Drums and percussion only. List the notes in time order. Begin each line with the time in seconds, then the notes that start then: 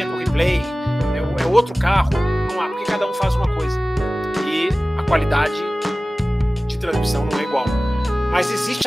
0.26 kick, closed hi-hat
0.48 kick
0.64 closed hi-hat
1.01 kick, closed hi-hat
1.38 snare, clap, closed hi-hat
1.58 closed hi-hat
1.75 closed hi-hat
1.96 kick
2.11 kick, closed hi-hat
2.49 closed hi-hat
2.85 snare, closed hi-hat
2.89 clap
3.21 kick, closed hi-hat
3.44 kick
3.59 closed hi-hat
3.97 kick, closed hi-hat
4.34 snare, clap, closed hi-hat
4.54 closed hi-hat
4.71 kick, closed hi-hat
5.08 kick, closed hi-hat
5.46 closed hi-hat
5.81 snare, closed hi-hat
5.86 clap
6.18 kick, closed hi-hat
6.41 kick
6.56 closed hi-hat
6.93 closed hi-hat
7.14 closed hi-hat
7.30 snare, clap, closed hi-hat
7.67 kick, closed hi-hat
8.04 closed hi-hat
8.42 closed hi-hat
8.77 closed hi-hat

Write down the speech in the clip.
é do replay, é, é outro carro. Não há, porque cada um faz uma coisa. E a qualidade de transmissão não é igual. Mas existe